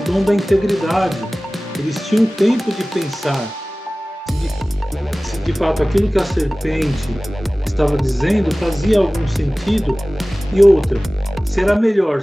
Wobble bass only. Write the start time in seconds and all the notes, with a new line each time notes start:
4.29 G1
4.92 D2
5.24 G1
5.55 G1
6.51 G1
7.15 G1
7.67 G1
8.30 D2
8.63 G1
8.93 G1
9.47 A1
9.89 G1
10.53 A#1
11.05 G1
11.68 D2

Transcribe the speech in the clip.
dom da integridade, eles tinham tempo de pensar se de, se de fato aquilo que a serpente estava dizendo fazia algum sentido, e outra, se era melhor